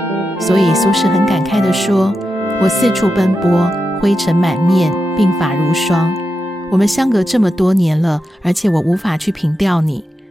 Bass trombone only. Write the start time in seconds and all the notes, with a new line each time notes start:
Already playing: E3
0.38 F3
0.66 G3
0.94 F3
1.23 C3
1.52 C3
1.81 A#2
2.10 A2
2.41 G2
2.72 C3
3.04 A2
3.35 G2
3.67 D3
4.01 F3